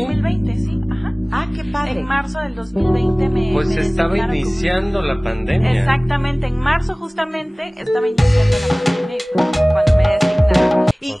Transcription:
Already playing: F#3 B3 D#4
0.11 G#1
2.76 G3
2.80 E1 E4
2.84 F#4
5.49 E1
7.86 A4
8.18 G#1 B4, kick, closed hi-hat, crash, darbuka tek
8.37 darbuka tek
8.52 D#2, open hi-hat
8.70 snare, darbuka tek
8.86 snare, closed hi-hat, darbuka tek
9.04 darbuka tek
9.20 closed hi-hat
9.35 F#3 B3, darbuka tek
9.39 D#4, snare
9.53 D#2 D#5, closed hi-hat, darbuka tek
9.70 darbuka tek
9.87 G#1, kick, closed hi-hat
10.05 darbuka tek
10.21 snare, closed hi-hat, darbuka tek
10.38 kick, darbuka tek
10.51 F#3, closed hi-hat
10.55 B3 D#4, snare
10.71 darbuka tek
10.87 darbuka tek

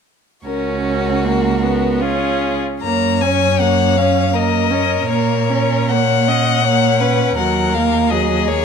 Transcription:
0.45 C#2 C#4 F#4 A#4
0.86 A#4
1.25 A#3
1.63 B3
2.01 C#4 F4 G#4
2.82 F#2 A#3 C#5 A#5
3.21 C#4 G#5
3.59 A#3 F#5
3.97 C#4 F5
4.33 A#3 A#4 D#5
4.70 C#4 A#4
5.08 A#2 A#3 C#5
5.49 C#4
5.91 A#3 C#5 F#5
6.28 C#4 D#5
6.64 A#3 C#5
7.00 C#4 B4
7.37 D#2 F#3 A#4 F#5
7.74 A#3 F5
8.10 F#3 G#4 D#5
8.47 A#3 C#5

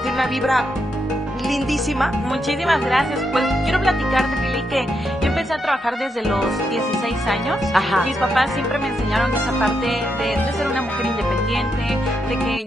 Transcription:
Already playing: D#2 G3 G4 A#4 D#5
0.07 cowbell, high conga, low agogo, claves
0.24 G#1 D#3 D#4 G#4, cowbell, high conga, low agogo
0.41 cowbell, high conga
0.58 C3 C4 C5, high conga, low agogo, claves
0.75 G#1 D#3 D#4 G#4, cowbell, high conga, low timbale, low agogo
0.92 D#3 D#4 G#4, cowbell, high conga
1.10 cowbell, high conga, low agogo, claves
1.27 C3 C4 C5, high conga
1.44 cowbell, high conga, low agogo, claves
1.61 A#1 F3 F4 G#4, cowbell, low agogo
1.78 cowbell, high conga
1.95 F3 F4 G#4, high conga, low agogo
2.13 D#2, cowbell, high conga, low agogo, claves
2.30 C#3 C#4 C#5, cowbell, high conga
2.47 C#3 C#4 C#5, cowbell, high conga, low agogo
2.65 G3 G4 A#4 D#5, high conga
2.82 F5, cowbell, high conga, low agogo, claves
2.99 G#1 D#3 D#4 G#4 F#5, cowbell, high conga, low agogo
3.16 F5, cowbell, high conga
3.33 C3 C4 C5 F5, high conga, low agogo, claves
3.50 G#1 D#3 D#4 G#4, cowbell, high conga, low agogo
3.67 D#3 D#4 G#4, cowbell, high conga
3.85 D#5, cowbell, high conga, low agogo, claves
4.02 C3 C4 C5, high conga
4.19 cowbell, high conga, low agogo, claves
4.36 A#1 F3 F4 G#4, cowbell, low agogo
4.54 cowbell, high conga
4.71 F3 F4 G#4, high conga, low agogo
4.88 D#2, cowbell, high conga, low timbale, low agogo, claves
5.05 C#3 C#4 C#5, cowbell, high conga
5.21 D#2 C#4 D#4 G4 F#5, cowbell, high conga, high timbale, claves
5.57 F#5
5.75 D#5
5.92 F#5
6.24 G#1 C4 D#4 G#4 A#4 F#5 A#5, cowbell, high conga, high timbale, claves
6.42 G#1 C4 D#4 G#4 D#5, cowbell, high conga, high timbale, claves
6.59 C3 D#3 D#4 G#4 D#5 G#5, cowbell, high conga, low agogo, claves
6.76 C3 C4 C5 D#5 D#6, high conga
6.93 cowbell, high conga, low agogo, claves
7.10 A#1 F3 F4 C#5 F5 C#6, cowbell, low agogo
7.27 C#3, cowbell, high conga
7.45 C#3 C#4 C#5, high conga, low agogo
7.62 D#2 C#5 C#6, cowbell, high conga, low agogo, claves
7.79 F3 G3 G4 G5, cowbell, high conga
7.96 C#3 C#4 C#5 C#6, cowbell, high conga, low agogo
8.13 G3 A#4 A#5, high conga
8.30 A#3 A#4 A#5, cowbell, high conga, low agogo, claves
8.47 G#1 F3 C4 A#4 C5 A#5 C6, cowbell, high conga, low agogo
8.64 G#4 G#5, cowbell, high conga
8.81 D#3 G#3 G#4 G#5, high conga, low agogo, claves
8.98 G#1 C5 C6, cowbell, high conga, low timbale, low agogo
9.16 C4 C5 C6, cowbell, high conga
9.33 C3 D#3 D#4 D#5 F5, cowbell, high conga, low agogo, claves
9.50 C3 C4 C5 D#5 D#6, high conga
9.67 cowbell, high conga, low agogo, claves
9.84 A#1 F3 F4 F5, cowbell, low agogo
10.01 C#3, cowbell, high conga
10.19 C#3 C#4 C#5, high conga, low agogo
10.35 D#2 G4 G5, cowbell, high conga, low agogo, claves
10.52 F3 G3 G4 F5 G5, cowbell, high conga
10.69 C#3 C#4 C#5 D#5 D#6, cowbell, high conga, low agogo
10.86 G3 D#5 D#6, high conga
11.04 A#3 A#4 A#5, cowbell, high conga, low agogo, claves
11.21 G#1 F3 C4 C5 C6, cowbell, high conga, low agogo
11.38 cowbell, high conga
11.55 D#3 G#3 G#4 G#5, high conga, low agogo, claves
11.72 G#1 A#4 A#5, cowbell, high conga, low agogo
11.89 C4 C5 C6, cowbell, high conga
12.06 C3 D#3 D#4 G#4 D#5 G#5, cowbell, high conga, low agogo, claves
12.23 C3 C4 C5 D#5 D#6, high conga
12.41 cowbell, high conga, low agogo, claves

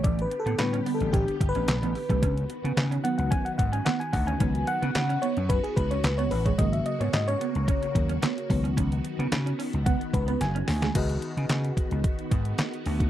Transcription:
Already playing: D3 B3 G4
0.04 A1 A3 D5, kick, closed hi-hat
0.19 B4, closed hi-hat
0.31 muted clean electric guitar stroke, closed hi-hat
0.40 A4
0.46 A2 B3, closed hi-hat
0.58 A2 D3 G3 B3 B4, muted clean electric guitar stroke, snare, clap, closed hi-hat
0.73 C#4, closed hi-hat
0.86 B3, open hi-hat
0.95 A4
1.00 A1, closed hi-hat
1.13 A1 C#4 G4, kick, closed hi-hat
1.28 muted clean electric guitar stroke, closed hi-hat
1.41 G1, kick, closed hi-hat
1.49 B4
1.55 A1 C#4, closed hi-hat
1.68 B1, snare, clap, closed hi-hat
1.83 A1 B3, closed hi-hat
1.95 muted clean electric guitar stroke, open hi-hat
2.10 B1 A3, kick, closed hi-hat
2.23 C#2 D#3 B3 C#4 F#4, kick, closed hi-hat
2.37 closed hi-hat
2.50 muted clean electric guitar stroke, closed hi-hat
2.64 C#3 B3, closed hi-hat
2.77 C#3, muted clean electric guitar stroke, snare, clap, closed hi-hat
2.91 C#4, closed hi-hat
3.04 D#3 F#3 B3 F#5, closed hi-hat
3.18 C#2 F#5, closed hi-hat
3.31 C#4 G#5, kick, closed hi-hat
3.45 F#5, muted clean electric guitar stroke, closed hi-hat
3.58 G#2 F#5, kick, closed hi-hat
3.72 C#4 G#5, closed hi-hat
3.85 B3 F#5, snare, clap, closed hi-hat
4.00 G#5, closed hi-hat
4.13 D2 F#5, muted clean electric guitar stroke, kick, open hi-hat
4.27 C#4 G#5, closed hi-hat
4.40 C#2 D#3 F#3 B3 C#4, kick, closed hi-hat
4.55 closed hi-hat
4.67 F#5, muted clean electric guitar stroke, closed hi-hat
4.82 C#3 B3, closed hi-hat
4.95 C#3, muted clean electric guitar stroke, snare, clap, closed hi-hat
5.10 C#4, closed hi-hat
5.22 B3 C#5, closed hi-hat
5.37 F#2, closed hi-hat
5.49 C#4 B4, kick, closed hi-hat
5.64 G#4, muted clean electric guitar stroke, closed hi-hat
5.76 C#2 B4, kick, closed hi-hat
5.91 C#4 C#5, closed hi-hat
6.04 C#2 B4, snare, clap, closed hi-hat
6.18 B3 C#5, closed hi-hat
6.31 A1 B4, muted clean electric guitar stroke, open hi-hat
6.45 G#3 C#5, kick, closed hi-hat
6.58 G#1 C#3 F#3 G#3 A#3 D#5, kick, closed hi-hat
6.73 E5, closed hi-hat
6.86 D#5, muted clean electric guitar stroke, closed hi-hat
7.00 G#2 B3 C#5, closed hi-hat
7.13 G#2 D#5, muted clean electric guitar stroke, snare, clap, closed hi-hat
7.28 C#4 C#5, closed hi-hat
7.41 B3, closed hi-hat
7.55 C#2, closed hi-hat
7.68 C#4, kick, closed hi-hat
7.83 muted clean electric guitar stroke, closed hi-hat
7.95 D#2 C#3 F#3 A#3, kick, closed hi-hat
8.09 C#4, closed hi-hat
8.22 B3, snare, clap, closed hi-hat
8.38 closed hi-hat
8.50 C#2 D#3 F#3 B3, muted clean electric guitar stroke, kick, open hi-hat
8.64 C#4, closed hi-hat
8.77 C#2 C#4, kick, closed hi-hat
8.92 closed hi-hat
9.04 muted clean electric guitar stroke, closed hi-hat
9.19 C#3 B3, closed hi-hat
9.32 C#3, muted clean electric guitar stroke, snare, clap, closed hi-hat
9.46 C#4, closed hi-hat
9.59 C#4, open hi-hat
9.73 C#2, closed hi-hat
9.86 B3 F#5, kick, closed hi-hat
10.01 muted clean electric guitar stroke, closed hi-hat
10.14 C#2 B4, kick, closed hi-hat
10.28 B3 B4, closed hi-hat
10.41 F#1 G#5, snare, closed hi-hat
10.55 C#4, closed hi-hat
10.68 D2, muted clean electric guitar stroke, snare, open hi-hat
10.82 G#3, snare, closed hi-hat
10.95 C#2 D#3 B3 F#4 G#4 B4 D#5, kick, closed hi-hat, crash
11.09 closed hi-hat
11.22 closed hi-hat
11.37 C#3, closed hi-hat
11.49 C#3, snare, clap, closed hi-hat
11.64 closed hi-hat
11.77 kick, closed hi-hat
11.91 C#2, closed hi-hat
12.04 kick, closed hi-hat
12.19 closed hi-hat
12.31 G#2, kick, closed hi-hat
12.45 closed hi-hat
12.58 snare, clap, closed hi-hat
12.74 closed hi-hat
12.86 D2, open hi-hat
13.00 kick, closed hi-hat

